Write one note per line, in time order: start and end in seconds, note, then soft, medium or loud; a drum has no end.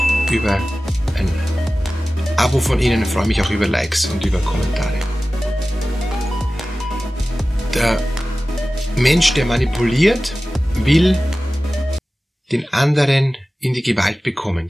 0.00 1.06 C#2 medium
0.09 0.46 G#3 medium
0.09 0.46 B3 medium
0.09 0.46 C#4 medium
0.09 0.46 E4 medium
0.09 0.46 B4 medium
0.09 0.16 B5 medium
0.09 closed hi-hat medium
0.29 clap loud
0.29 closed hi-hat medium
0.48 0.55 B5 medium
0.48 closed hi-hat medium
0.59 0.66 G#3 medium
0.59 0.66 B3 medium
0.59 0.66 C#4 medium
0.59 0.66 E4 medium
0.59 0.66 D#5 loud
0.59 0.65 B5 medium
0.68 1.05 G#3 medium
0.68 1.05 B3 medium
0.68 1.05 C#4 medium
0.68 1.05 E4 medium
0.68 1.06 D#5 medium
0.68 closed hi-hat medium
0.88 kick loud
0.88 closed hi-hat medium
0.88 open hi-hat loud
0.95 closed hi-hat medium
1.07 4.22 D#2 medium
1.07 1.35 G3 loud
1.07 1.35 C#4 medium
1.07 1.35 D#4 medium
1.07 1.35 E4 medium
1.07 1.35 B4 loud
1.07 kick loud
1.07 closed hi-hat medium
1.28 closed hi-hat medium
1.38 1.65 G3 medium
1.38 1.65 C#4 medium
1.38 1.65 D#4 medium
1.38 1.65 E4 medium
1.38 1.65 B4 loud
1.47 closed hi-hat medium
1.58 1.64 D#5 medium
1.67 2.04 G3 medium
1.67 2.04 C#4 medium
1.67 2.04 D#4 medium
1.67 2.04 E4 medium
1.67 2.04 B4 medium
1.67 kick loud
1.67 closed hi-hat medium
1.87 clap loud
1.87 closed hi-hat medium
2.06 closed hi-hat medium
2.17 2.24 G3 medium
2.17 2.24 C#4 medium
2.17 2.24 D#4 medium
2.17 2.24 E4 medium
2.17 2.24 D#5 loud
2.26 2.63 G3 medium
2.26 2.63 C#4 medium
2.26 2.63 D#4 medium
2.26 2.63 E4 medium
2.26 2.63 D#5 medium
2.26 2.41 D#5 loud
2.26 closed hi-hat medium
2.46 closed hi-hat medium
2.46 open hi-hat loud
2.52 closed hi-hat medium
2.65 2.93 G3 loud
2.65 2.93 E4 medium
2.65 2.93 B4 loud
2.65 kick loud
2.65 closed hi-hat medium
2.85 2.94 G5 loud
2.85 closed hi-hat medium
2.96 3.22 G3 medium
2.96 3.22 C#4 medium
2.96 3.22 D#4 medium
2.96 3.22 E4 medium
2.96 3.22 B4 loud
3.05 closed hi-hat medium
3.24 3.62 G3 medium
3.24 3.62 C#4 medium
3.24 3.62 D#4 medium
3.24 3.62 E4 medium
3.24 3.62 B4 medium
3.24 kick medium
3.24 closed hi-hat medium
3.35 3.41 G5 medium
3.44 3.51 G5 medium
3.44 clap loud
3.44 closed hi-hat medium
3.64 closed hi-hat medium
3.84 closed hi-hat medium
4.04 4.17 G3 medium
4.04 4.17 C#4 medium
4.04 4.17 D#4 medium
4.04 4.17 E4 medium
4.04 4.17 C#5 loud
4.04 closed hi-hat medium
4.04 open hi-hat loud
4.10 closed hi-hat medium
4.23 7.18 G#1 medium
4.23 4.51 G#3 loud
4.23 4.51 B3 medium
4.23 4.51 F#4 medium
4.23 4.51 A#4 loud
4.23 kick loud
4.23 closed hi-hat medium
4.23 crash loud
4.43 closed hi-hat medium
4.54 4.80 G#3 medium
4.54 4.80 B3 medium
4.54 4.80 D#4 medium
4.54 4.80 F#4 medium
4.54 4.80 A#4 loud
4.63 closed hi-hat medium
4.73 4.79 D#5 medium
4.82 5.20 G#3 medium
4.82 5.20 B3 medium
4.82 5.20 D#4 medium
4.82 5.20 F#4 medium
4.82 5.20 A#4 medium
4.82 4.89 D#5 medium
4.82 closed hi-hat medium
5.02 clap loud
5.02 closed hi-hat medium
5.22 closed hi-hat medium
5.33 5.40 G#3 medium
5.33 5.40 B3 medium
5.33 5.40 D#4 medium
5.33 5.40 F#4 medium
5.33 5.40 C#5 loud
5.42 5.79 G#3 medium
5.42 5.79 B3 medium
5.42 5.79 D#4 medium
5.42 5.79 F#4 medium
5.42 5.79 C#5 medium
5.42 5.56 D#5 loud
5.42 closed hi-hat medium
5.62 closed hi-hat medium
5.62 open hi-hat medium
5.68 closed hi-hat medium
5.81 6.09 G#3 loud
5.81 6.09 B3 medium
5.81 6.09 D#4 medium
5.81 6.09 F#4 medium
5.81 6.09 A#4 loud
5.81 closed hi-hat medium
6.01 6.10 F#5 medium
6.01 closed hi-hat medium
6.11 6.38 G#3 medium
6.11 6.38 B3 medium
6.11 6.38 D#4 medium
6.11 6.38 F#4 medium
6.11 6.38 A#4 loud
6.11 6.25 G#5 medium
6.11 clap soft
6.21 closed hi-hat medium
6.31 6.37 B5 medium
6.40 6.78 G#3 medium
6.40 6.78 B3 medium
6.40 6.78 D#4 medium
6.40 6.78 F#4 medium
6.40 6.78 A#4 medium
6.40 kick medium
6.40 closed hi-hat medium
6.60 clap loud
6.60 closed hi-hat medium
6.80 6.87 B5 loud
6.80 closed hi-hat medium
6.90 6.98 G#3 medium
6.90 6.98 B3 medium
6.90 6.98 D#4 medium
6.90 6.98 F#4 medium
6.90 6.98 C#5 loud
6.90 6.97 B5 medium
7.00 7.37 G#3 medium
7.00 7.37 B3 medium
7.00 7.37 D#4 medium
7.00 7.37 E4 medium
7.00 7.37 D#5 medium
7.00 closed hi-hat medium
7.20 10.53 E1 medium
7.20 closed hi-hat medium
7.20 open hi-hat medium
7.26 closed hi-hat medium
7.39 kick loud
7.39 closed hi-hat medium
7.59 closed hi-hat medium
7.69 7.96 G#3 medium
7.69 7.96 B3 medium
7.69 7.96 D#4 medium
7.69 7.96 E4 medium
7.69 7.96 B4 loud
7.79 closed hi-hat medium
7.89 7.95 D#5 medium
7.98 8.36 G#3 medium
7.98 8.36 B3 medium
7.98 8.36 D#4 medium
7.98 8.36 E4 medium
7.98 8.36 B4 medium
7.98 8.05 D#5 medium
7.98 closed hi-hat medium
8.18 clap loud
8.18 closed hi-hat medium
8.38 closed hi-hat medium
8.48 8.55 G#3 medium
8.48 8.55 B3 medium
8.48 8.55 D#4 medium
8.48 8.55 E4 medium
8.48 8.55 D#5 loud
8.57 8.95 G#3 medium
8.57 8.95 B3 medium
8.57 8.95 D#4 medium
8.57 8.95 E4 medium
8.57 8.95 D#5 medium
8.57 8.72 D#5 loud
8.57 closed hi-hat medium
8.77 closed hi-hat medium
8.77 open hi-hat medium
8.84 closed hi-hat medium
8.97 9.25 G#3 loud
8.97 9.25 B3 medium
8.97 9.25 D#4 medium
8.97 9.25 E4 medium
8.97 9.25 B4 loud
8.97 closed hi-hat medium
9.17 9.25 F#5 medium
9.17 closed hi-hat medium
9.27 9.54 G#3 medium
9.27 9.54 B3 medium
9.27 9.54 D#4 medium
9.27 9.54 E4 medium
9.27 9.54 B4 loud
9.27 clap soft
9.37 closed hi-hat medium
9.56 9.94 G#3 medium
9.56 9.94 B3 medium
9.56 9.94 D#4 medium
9.56 9.94 E4 medium
9.56 9.94 B4 medium
9.56 kick medium
9.56 closed hi-hat medium
9.66 9.73 F#5 medium
9.76 9.83 F#5 medium
9.76 clap loud
9.76 closed hi-hat medium
9.96 closed hi-hat medium
10.06 10.13 G#3 medium
10.06 10.13 B3 medium
10.06 10.13 D#4 medium
10.06 10.13 E4 medium
10.06 10.13 D#5 loud
10.15 10.53 G#3 medium
10.15 10.53 B3 medium
10.15 10.53 D#4 medium
10.15 10.53 E4 medium
10.15 10.53 D#5 medium
10.15 closed hi-hat medium
10.35 closed hi-hat medium
10.35 open hi-hat medium
10.42 closed hi-hat medium
10.55 11.98 C#2 medium
10.55 10.83 G#3 loud
10.55 10.83 B3 medium
10.55 10.83 C#4 medium
10.55 10.83 B4 loud
10.55 kick loud
10.55 closed hi-hat medium
10.75 closed hi-hat medium
10.85 11.12 G#3 medium
10.85 11.12 B3 medium
10.85 11.12 C#4 medium
10.85 11.12 E4 medium
10.85 11.12 B4 loud
10.94 closed hi-hat medium
11.05 11.11 D#5 medium
11.14 11.51 G#3 medium
11.14 11.51 B3 medium
11.14 11.51 C#4 medium
11.14 11.51 E4 medium
11.14 11.51 B4 medium
11.14 11.21 D#5 medium
11.14 closed hi-hat medium
11.34 clap loud
11.34 closed hi-hat medium
11.54 closed hi-hat medium
11.64 11.71 G#3 medium
11.64 11.71 B3 medium
11.64 11.71 C#4 medium
11.64 11.71 E4 medium
11.64 11.71 D#5 loud
11.73 11.98 G#3 medium
11.73 11.98 B3 medium
11.73 11.98 C#4 medium
11.73 11.98 E4 medium
11.73 11.98 D#5 medium
11.73 11.88 D#5 loud
11.73 closed hi-hat medium
11.93 open hi-hat medium